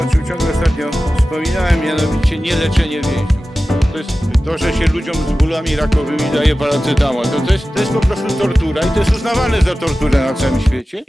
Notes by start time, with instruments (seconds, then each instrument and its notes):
Already playing: violin section B3 B4
0.00 analog synth bass C3, synth arpeggio sound B3, muted conga, high conga, shaker
0.13 analog synth bass D2, synth arpeggio sound C3, kick, shaker
0.27 synth arpeggio sound F3
0.39 analog synth bass D1, synth arpeggio sound C3, grand piano F3 A3 C4 E4, open hi-hat, shaker
0.53 analog synth bass D1, synth arpeggio sound A3, muted conga, shaker
0.65 analog synth bass D2, synth arpeggio sound D3, kick, snare, high conga, shaker
0.79 synth arpeggio sound C4, shaker
0.92 analog synth bass D1, synth arpeggio sound C3, grand piano F3 A3 C4 F4, open hi-hat, muted conga, shaker
1.06 analog synth bass D1, synth arpeggio sound D4, low conga, shaker
1.18 analog synth bass D2, synth arpeggio sound C3, kick, shaker
1.32 synth arpeggio sound F3, shaker
1.45 analog synth bass D1, synth arpeggio sound C3, open hi-hat, muted conga, high conga, shaker
1.58 analog synth bass D1, synth arpeggio sound A3, shaker
1.70 analog synth bass D2, synth arpeggio sound D3, grand piano F3 A3 C4 E4, kick, snare, shaker
1.85 synth arpeggio sound C4, muted conga, shaker
1.97 analog synth bass G1, synth arpeggio sound B2, grand piano F3 A3 B3 D4, open hi-hat, shaker
2.11 analog synth bass G1, synth arpeggio sound D4, high conga, shaker
2.23 analog synth bass G2, synth arpeggio sound B2, kick, shaker
2.37 synth arpeggio sound F3, muted conga
2.50 analog synth bass G1, synth arpeggio sound B2, grand piano F3 A3 B3 D4, open hi-hat, shaker
2.63 analog synth bass G1, synth arpeggio sound G3, shaker
2.76 analog synth bass G2, synth arpeggio sound D3, kick, snare, muted conga, high conga, shaker
2.90 synth arpeggio sound B3, shaker
3.02 analog synth bass G1, synth arpeggio sound B2, grand piano F3 A3 B3 D4, open hi-hat, shaker
3.16 analog synth bass G1, synth arpeggio sound D4, low conga, shaker
3.29 analog synth bass G2, synth arpeggio sound B2, kick, muted conga, shaker
3.42 analog synth bass G1, synth arpeggio sound F3, shaker
3.55 analog synth bass G1, synth arpeggio sound D4, open hi-hat, high conga, shaker
3.69 analog synth bass G1, grand piano F3 A3 B3 D4, synth arpeggio sound B3, muted conga, shaker
3.82 analog synth bass G2, synth arpeggio sound D3, kick, snare, shaker
3.95 synth arpeggio sound G3, shaker
4.08 analog synth bass G1, synth arpeggio sound F3, open hi-hat, shaker
4.21 analog synth bass G1, synth arpeggio sound F3, muted conga, high conga, shaker
4.34 analog synth bass D2, synth arpeggio sound C3, violin section A3 A4, kick, muted conga, shaker
4.48 synth arpeggio sound F3
4.60 analog synth bass D1, synth arpeggio sound C3, grand piano F3 A3 C4 E4, open hi-hat, shaker
4.74 analog synth bass D1, synth arpeggio sound A3, muted conga, shaker
4.86 analog synth bass D2, synth arpeggio sound D3, kick, snare, high conga, shaker
5.01 synth arpeggio sound C4, shaker
5.13 analog synth bass D1, synth arpeggio sound C3, grand piano F3 A3 C4 F4, open hi-hat, shaker
5.27 analog synth bass D1, synth arpeggio sound D4, muted conga, low conga, shaker
5.40 analog synth bass D2, synth arpeggio sound C3, kick, shaker
5.53 synth arpeggio sound F3, shaker
5.65 analog synth bass D1, synth arpeggio sound C3, open hi-hat, muted conga, high conga, shaker
5.80 analog synth bass D1, synth arpeggio sound A3, shaker
5.92 analog synth bass D2, synth arpeggio sound D3, grand piano F3 A3 C4 E4, kick, snare, shaker
6.06 synth arpeggio sound C4, shaker
6.19 synth arpeggio sound B2, analog synth bass C3, grand piano G3 B3 D4 E4, open hi-hat, muted conga, shaker
6.32 analog synth bass C3, synth arpeggio sound B3, high conga, shaker
6.45 analog synth bass C2, synth arpeggio sound B2, kick, shaker
6.59 synth arpeggio sound D3, muted conga
6.71 synth arpeggio sound B2, analog synth bass C3, grand piano G3 B3 D4 E4, open hi-hat, shaker
6.84 analog synth bass C3, synth arpeggio sound E3, shaker
6.97 analog synth bass C2, synth arpeggio sound C3, kick, snare, high conga, shaker
7.11 synth arpeggio sound G3, muted conga, shaker
7.23 synth arpeggio sound B2, analog synth bass C3, grand piano G3 B3 D4 E4, open hi-hat, shaker
7.37 analog synth bass C3, synth arpeggio sound B3, low conga, shaker
7.49 analog synth bass C2, synth arpeggio sound B2, kick, muted conga, shaker
7.63 analog synth bass C3, synth arpeggio sound D3, shaker
7.76 synth arpeggio sound B2, analog synth bass C3, grand piano G3 B3 D4 A4, open hi-hat, high conga, shaker
7.89 analog synth bass C3, synth arpeggio sound E3, shaker
8.02 analog synth bass C2, synth arpeggio sound C3, kick, snare, muted conga, shaker
8.16 grand piano G3 B3 D4 G4, synth arpeggio sound G3, shaker
8.29 synth arpeggio sound B2, analog synth bass C3, open hi-hat, shaker
8.42 analog synth bass C3, synth arpeggio sound B3, muted conga, high conga, shaker
8.55 analog synth bass D2, synth arpeggio sound C3, kick, shaker
8.69 synth arpeggio sound F3
8.81 analog synth bass D1, synth arpeggio sound C3, grand piano F3 A3 C4 E4, open hi-hat, shaker
8.95 analog synth bass D1, synth arpeggio sound A3, muted conga, shaker
9.07 analog synth bass D2, synth arpeggio sound D3, kick, snare, high conga, shaker
9.21 synth arpeggio sound C4, shaker
9.33 analog synth bass D1, synth arpeggio sound C3, grand piano F3 A3 C4 F4, open hi-hat, muted conga, shaker
9.48 analog synth bass D1, synth arpeggio sound D4, low conga, shaker
9.60 analog synth bass D2, synth arpeggio sound C3, kick, shaker
9.74 synth arpeggio sound F3, shaker
9.86 analog synth bass D1, synth arpeggio sound C3, open hi-hat, muted conga, high conga, shaker
10.00 analog synth bass D1, synth arpeggio sound A3, shaker
10.12 analog synth bass D2, synth arpeggio sound D3, grand piano F3 A3 C4 E4, kick, snare, shaker
10.26 synth arpeggio sound C4, muted conga, shaker
10.39 analog synth bass G1, synth arpeggio sound B2, grand piano F3 A3 B3 D4, open hi-hat, shaker
10.52 analog synth bass G1, synth arpeggio sound D4, high conga, shaker
10.65 analog synth bass G2, synth arpeggio sound B2, kick, shaker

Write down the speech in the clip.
o czym ciągle ostatnio wspominałem, mianowicie nieleczenie więźniów. Prawda? To jest to, że się ludziom z bólami rakowymi daje paracetamol. No to, jest, to jest po prostu tortura i to jest uznawane za torturę na całym świecie.